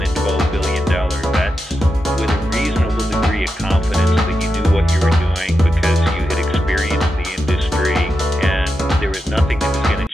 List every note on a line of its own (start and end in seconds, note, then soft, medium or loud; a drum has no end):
0.00 0.12 D2 loud
0.05 open hi-hat medium
0.16 0.48 D2 medium
0.16 0.37 D3 loud
0.16 0.37 F#4 medium
0.16 0.37 A4 medium
0.16 0.37 B4 medium
0.16 0.37 D5 medium
0.16 0.37 A5 loud
0.16 closed hi-hat medium
0.16 open hi-hat loud
0.29 snare soft
0.29 closed hi-hat medium
0.40 0.60 D3 medium
0.40 0.60 F#4 medium
0.40 0.60 A4 medium
0.40 0.60 B4 medium
0.40 0.60 D5 medium
0.40 0.60 E5 medium
0.40 kick loud
0.40 snare loud
0.40 clap loud
0.40 closed hi-hat medium
0.52 0.83 D2 loud
0.52 snare soft
0.62 0.84 F#4 medium
0.62 0.84 A4 medium
0.62 0.84 B4 medium
0.62 0.84 D5 medium
0.62 0.84 E5 medium
0.62 closed hi-hat medium
0.62 open hi-hat loud
0.76 closed hi-hat medium
0.87 1.19 C#2 loud
0.87 1.12 C#3 loud
0.87 1.12 E4 medium
0.87 1.12 G#4 medium
0.87 1.12 B4 medium
0.87 1.12 C#5 medium
0.87 1.12 E5 loud
0.87 kick loud
0.87 closed hi-hat medium
1.11 closed hi-hat medium
1.11 open hi-hat loud
1.23 1.54 C#2 medium
1.23 1.48 C#3 medium
1.23 1.48 E4 medium
1.23 1.48 G#4 medium
1.23 1.48 B4 medium
1.23 1.48 C#5 medium
1.23 1.48 E5 medium
1.23 closed hi-hat medium
1.34 kick loud
1.34 snare loud
1.34 clap loud
1.34 closed hi-hat medium
1.58 closed hi-hat medium
1.58 open hi-hat loud
1.71 2.02 C#2 loud
1.71 closed hi-hat medium
1.81 1.98 C#3 medium
1.81 1.98 E4 medium
1.81 1.98 G#4 medium
1.81 1.98 B4 medium
1.81 1.98 C#5 medium
1.81 1.98 E5 medium
1.81 kick loud
1.81 closed hi-hat medium
1.95 closed hi-hat soft
2.05 2.37 C#2 medium
2.05 2.26 C#3 loud
2.05 2.26 E4 medium
2.05 2.26 G#4 medium
2.05 2.26 B4 medium
2.05 2.26 C#5 medium
2.05 2.26 G#5 loud
2.05 closed hi-hat medium
2.05 open hi-hat loud
2.18 snare soft
2.18 closed hi-hat medium
2.28 2.49 A3 medium
2.28 2.49 E4 medium
2.28 2.49 G#4 medium
2.28 2.49 B4 medium
2.28 2.49 C#5 medium
2.28 2.49 E5 loud
2.28 kick loud
2.28 snare loud
2.28 clap loud
2.28 closed hi-hat medium
2.41 2.72 A1 loud
2.41 closed hi-hat soft
2.52 2.73 A3 medium
2.52 2.73 E4 medium
2.52 2.73 F#4 medium
2.52 2.73 A4 medium
2.52 2.73 C#5 medium
2.52 2.73 E5 medium
2.52 closed hi-hat medium
2.52 open hi-hat loud
2.65 closed hi-hat medium
2.76 3.08 A1 loud
2.76 3.01 A3 loud
2.76 3.01 E4 medium
2.76 3.01 F#4 medium
2.76 3.01 A4 medium
2.76 3.01 C#5 medium
2.76 3.01 E5 loud
2.76 kick loud
2.76 closed hi-hat medium
2.89 snare soft
2.99 closed hi-hat medium
2.99 open hi-hat loud
3.11 3.43 A1 medium
3.11 3.37 A3 medium
3.11 3.37 E4 medium
3.11 3.37 F#4 medium
3.11 3.37 A4 medium
3.11 3.37 C#5 medium
3.11 3.37 E5 medium
3.11 snare medium
3.11 closed hi-hat medium
3.23 kick loud
3.23 snare loud
3.23 clap loud
3.23 closed hi-hat soft
3.23 closed hi-hat medium
3.47 clap soft
3.47 closed hi-hat medium
3.47 open hi-hat loud
3.60 3.90 A1 loud
3.60 closed hi-hat medium
3.60 closed hi-hat soft
3.70 3.87 A3 medium
3.70 3.87 E4 medium
3.70 3.87 F#4 medium
3.70 3.87 A4 medium
3.70 3.87 C#5 medium
3.70 3.87 E5 medium
3.70 kick loud
3.70 closed hi-hat medium
3.83 open hi-hat medium
3.94 4.26 E2 medium
3.94 4.62 A3 loud
3.94 4.62 E4 medium
3.94 4.62 F#4 medium
3.94 4.62 A4 medium
3.94 4.62 C#5 medium
3.94 4.62 E5 loud
3.94 closed hi-hat medium
3.94 open hi-hat loud
4.07 snare soft
4.07 closed hi-hat medium
4.17 kick loud
4.17 snare loud
4.17 clap loud
4.17 closed hi-hat soft
4.17 closed hi-hat medium
4.30 4.61 A1 loud
4.30 snare soft
4.41 closed hi-hat medium
4.41 open hi-hat loud
4.54 closed hi-hat medium
4.65 4.97 E2 loud
4.65 4.90 E3 loud
4.65 4.90 E4 medium
4.65 4.90 G#4 medium
4.65 4.90 B4 medium
4.65 4.90 D5 medium
4.65 4.90 E5 loud
4.65 kick loud
4.65 closed hi-hat medium
4.88 closed hi-hat medium
4.88 open hi-hat loud
5.01 5.32 E2 medium
5.01 5.26 E3 medium
5.01 5.26 E4 medium
5.01 5.26 G#4 medium
5.01 5.26 B4 medium
5.01 5.26 D5 medium
5.01 5.26 E5 medium
5.01 closed hi-hat medium
5.12 kick loud
5.12 snare loud
5.12 clap loud
5.12 closed hi-hat medium
5.12 closed hi-hat soft
5.36 closed hi-hat medium
5.36 open hi-hat loud
5.49 5.79 E2 loud
5.49 closed hi-hat medium
5.59 5.76 E3 medium
5.59 5.76 E4 medium
5.59 5.76 G#4 medium
5.59 5.76 B4 medium
5.59 5.76 D5 medium
5.59 5.76 E5 medium
5.59 kick loud
5.59 closed hi-hat medium
5.72 closed hi-hat soft
5.83 6.15 E2 medium
5.83 6.04 E3 loud
5.83 6.04 E4 medium
5.83 6.04 G#4 medium
5.83 6.04 B4 medium
5.83 6.04 D5 medium
5.83 6.04 G#5 loud
5.83 closed hi-hat medium
5.83 open hi-hat loud
5.96 snare soft
5.96 closed hi-hat medium
6.07 6.27 D3 medium
6.07 6.27 E4 medium
6.07 6.27 G#4 medium
6.07 6.27 B4 medium
6.07 6.27 D5 medium
6.07 6.27 E5 medium
6.07 kick loud
6.07 snare loud
6.07 clap loud
6.07 closed hi-hat medium
6.19 6.50 D2 loud
6.19 closed hi-hat soft
6.30 6.51 D3 medium
6.30 6.51 F#4 medium
6.30 6.51 A4 medium
6.30 6.51 B4 medium
6.30 6.51 D5 medium
6.30 6.51 E5 medium
6.30 closed hi-hat medium
6.30 open hi-hat loud
6.43 closed hi-hat medium
6.54 6.86 D2 loud
6.54 6.79 D3 loud
6.54 6.79 F#4 medium
6.54 6.79 A4 medium
6.54 6.79 B4 medium
6.54 6.79 D5 medium
6.54 6.79 E5 loud
6.54 kick loud
6.54 closed hi-hat medium
6.67 snare soft
6.77 closed hi-hat medium
6.77 open hi-hat loud
6.90 7.21 D2 medium
6.90 7.15 D3 medium
6.90 7.15 F#4 medium
6.90 7.15 A4 medium
6.90 7.15 B4 medium
6.90 7.15 D5 medium
6.90 7.15 E5 medium
6.90 snare medium
6.90 closed hi-hat medium
7.01 kick loud
7.01 snare loud
7.01 clap loud
7.01 closed hi-hat medium
7.25 clap soft
7.25 closed hi-hat medium
7.25 open hi-hat loud
7.38 7.68 D2 loud
7.38 closed hi-hat medium
7.38 closed hi-hat soft
7.48 7.65 D3 medium
7.48 7.65 F#4 medium
7.48 7.65 A4 medium
7.48 7.65 B4 medium
7.48 7.65 D5 medium
7.48 7.65 E5 medium
7.48 kick loud
7.48 closed hi-hat medium
7.61 open hi-hat medium
7.72 8.04 D2 medium
7.72 7.93 D3 loud
7.72 7.93 F#4 medium
7.72 7.93 A4 medium
7.72 7.93 B4 medium
7.72 7.93 D5 medium
7.72 7.93 A5 loud
7.72 closed hi-hat medium
7.72 open hi-hat loud
7.85 snare soft
7.85 closed hi-hat medium
7.95 8.16 D3 medium
7.95 8.16 F#4 medium
7.95 8.16 A4 medium
7.95 8.16 B4 medium
7.95 8.16 D5 medium
7.95 8.16 E5 medium
7.95 kick loud
7.95 snare loud
7.95 clap loud
7.95 closed hi-hat medium
8.08 8.39 D2 loud
8.08 snare medium
8.19 8.40 F#4 medium
8.19 8.40 A4 medium
8.19 8.40 B4 medium
8.19 8.40 D5 medium
8.19 8.40 E5 medium
8.19 closed hi-hat medium
8.19 open hi-hat loud
8.32 closed hi-hat medium
8.43 8.75 C#2 loud
8.43 8.68 C#3 loud
8.43 8.68 E4 medium
8.43 8.68 G#4 medium
8.43 8.68 B4 medium
8.43 8.68 C#5 medium
8.43 8.68 E5 loud
8.43 kick loud
8.43 closed hi-hat medium
8.66 closed hi-hat medium
8.66 open hi-hat loud
8.79 9.10 C#2 medium
8.79 9.04 C#3 medium
8.79 9.04 E4 medium
8.79 9.04 G#4 medium
8.79 9.04 B4 medium
8.79 9.04 C#5 medium
8.79 9.04 E5 medium
8.79 closed hi-hat medium
8.89 kick loud
8.89 snare loud
8.89 clap loud
8.89 closed hi-hat medium
9.14 closed hi-hat medium
9.14 open hi-hat loud
9.27 9.57 C#2 loud
9.27 closed hi-hat medium
9.37 9.54 C#3 medium
9.37 9.54 E4 medium
9.37 9.54 G#4 medium
9.37 9.54 B4 medium
9.37 9.54 C#5 medium
9.37 9.54 E5 medium
9.37 kick loud
9.37 closed hi-hat medium
9.50 closed hi-hat soft
9.61 9.93 C#2 medium
9.61 9.82 C#3 loud
9.61 9.82 E4 medium
9.61 9.82 G#4 loud
9.61 9.82 B4 loud
9.61 9.82 C#5 medium
9.61 9.82 G#5 loud
9.61 closed hi-hat medium
9.61 open hi-hat loud
9.74 snare soft
9.74 closed hi-hat medium
9.85 10.05 A3 medium
9.85 10.05 E4 medium
9.85 10.05 G#4 medium
9.85 10.05 B4 medium
9.85 10.05 C#5 medium
9.85 10.05 E5 medium
9.85 kick loud
9.85 snare loud
9.85 clap loud
9.85 closed hi-hat medium
9.97 10.07 A1 loud
9.97 closed hi-hat soft